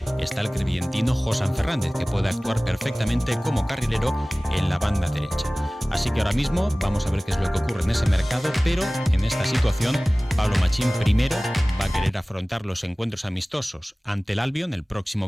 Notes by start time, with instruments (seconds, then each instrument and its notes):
0.06 analog synth bass C2, clav G3 C4 D4 D#4 A#4, string section D6, shaker
0.31 analog synth bass C3, finger snap, shaker
0.44 analog synth bass C3, clav G3 C4 D4 D#4 C5, shaker
0.56 analog synth bass C2, shaker
0.81 analog synth bass C3, clav G3 C4 D4 D#4 C5, shaker
0.95 analog synth bass C3, shaker
1.07 analog synth bass C2, shaker
1.31 analog synth bass C3, clav G3 C4 D4 D#4 A#4, shaker
1.44 analog synth bass C3, clav G3 C4 D4 D#4 A#4, shaker
1.57 analog synth bass C2, shaker
1.81 analog synth bass C3, shaker
1.94 analog synth bass C3, clav G3 C4 D4 D#4 A#4, shaker
2.06 analog synth bass A#1, clav G#3 C4 D4 F4 A#4, shaker
2.31 analog synth bass A#2, shaker
2.44 analog synth bass A#2, clav G#3 C4 D4 F4 C5, shaker
2.56 analog synth bass A#1, shaker
2.81 analog synth bass A#2, clav G#3 C4 D4 F4 C5, finger snap, shaker
2.94 analog synth bass A#2, shaker
3.06 analog synth bass A#1, shaker
3.20 shaker
3.31 analog synth bass A#2, clav G#3 C4 D4 F4 A#4, shaker
3.44 analog synth bass A#2, clav G#3 C4 D4 F4 A#4, shaker
3.56 analog synth bass A#1, shaker
3.69 finger snap
3.81 analog synth bass D1, shaker
3.94 analog synth bass D1, clav A3 C4 D4 F4 A4, shaker
4.06 analog synth bass D2, clav A3 C4 D4 F4 A4, shaker
4.31 analog synth bass D1, finger snap, shaker
4.44 analog synth bass D1, clav A3 C4 D4 F4 C5, shaker
4.56 analog synth bass D2, shaker
4.81 analog synth bass D1, clav A3 C4 D4 F4 C5, shaker
4.95 analog synth bass D1, shaker
5.06 analog synth bass D2, shaker
5.31 analog synth bass D1, clav A3 C4 D4 F4 A4, shaker
5.44 analog synth bass D1, clav A3 C4 D4 F4 A4, shaker
5.56 analog synth bass D2, shaker
5.81 analog synth bass D1, shaker
5.94 analog synth bass D1, clav G3 A#3 D4 F4 A#4, shaker
6.06 analog synth bass D2, clav G3 A#3 D4 F4 A#4, shaker
6.20 shaker
6.31 analog synth bass D1, finger snap, shaker
6.44 analog synth bass D1, clav G3 A#3 D4 F4 C5, shaker
6.56 analog synth bass D2, shaker
6.70 shaker
6.81 analog synth bass D1, clav G3 A#3 D4 F4 C5, finger snap, shaker
6.94 analog synth bass D1, shaker
7.06 analog synth bass D2, shaker
7.20 shaker
7.31 analog synth bass D1, clav G3 A#3 D4 F4 A#4, shaker
7.44 analog synth bass D1, clav G3 A#3 D4 F4 A#4, shaker
7.56 analog synth bass D2, shaker
7.69 finger snap, shaker
7.81 analog synth bass D1, shaker
7.94 analog synth bass D1, clav G3 A#3 D4 F4 A#4, shaker
8.06 analog synth bass C2, clav C4 D4 D#4 A#4, string section C6, kick, closed hi-hat, crash, shaker
8.19 closed hi-hat
8.31 analog synth bass C3, finger snap, open hi-hat, shaker
8.44 analog synth bass C3, clav G3 C4 D4 D#4 C5, closed hi-hat, shaker
8.56 analog synth bass C2, kick, clap, closed hi-hat, shaker
8.69 closed hi-hat
8.81 analog synth bass C3, clav G3 C4 D4 D#4 C5, open hi-hat, shaker
8.94 analog synth bass C3, closed hi-hat, shaker
9.06 analog synth bass C2, kick, closed hi-hat, shaker
9.19 closed hi-hat
9.31 analog synth bass C3, clav G3 C4 D4 D#4 A#4, open hi-hat, shaker
9.44 analog synth bass C3, clav G3 C4 D4 D#4 A#4, finger snap, closed hi-hat, shaker
9.56 analog synth bass C2, kick, clap, closed hi-hat, shaker
9.69 closed hi-hat
9.81 analog synth bass C3, open hi-hat, shaker
9.94 analog synth bass C3, clav G3 C4 D4 D#4 A#4, finger snap, closed hi-hat, shaker
10.06 analog synth bass A#1, clav A#4, kick, closed hi-hat, shaker
10.19 closed hi-hat
10.31 analog synth bass A#2, finger snap, kick, open hi-hat, shaker
10.44 analog synth bass A#2, clav G#3 C4 D4 F4 C5, closed hi-hat, shaker
10.56 analog synth bass A#1, kick, clap, closed hi-hat, shaker
10.69 closed hi-hat
10.81 analog synth bass A#2, clav G#3 C4 D4 F4 C5, open hi-hat, shaker
10.94 analog synth bass A#2, closed hi-hat, shaker
11.06 analog synth bass A#1, kick, closed hi-hat, shaker
11.19 closed hi-hat
11.30 analog synth bass A#2, clav G#3 C4 D4 F4 A#4, open hi-hat, shaker
11.44 analog synth bass A#2, clav G#3 C4 D4 F4 A#4, closed hi-hat, shaker
11.56 analog synth bass A#1, kick, clap, closed hi-hat, shaker
11.69 finger snap, closed hi-hat
11.81 analog synth bass D1, finger snap, open hi-hat, shaker
11.94 analog synth bass D1, clav A3 C4 D4 F4 A4, closed hi-hat, shaker
12.06 analog synth bass D2, kick, closed hi-hat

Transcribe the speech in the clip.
está el crevientino Josan Fernández, que puede actuar perfectamente como carrilero en la banda derecha. Así que ahora mismo vamos a ver qué es lo que ocurre en ese mercado, pero en esta situación Pablo Machín primero va a querer afrontar los encuentros amistosos ante el Albion el próximo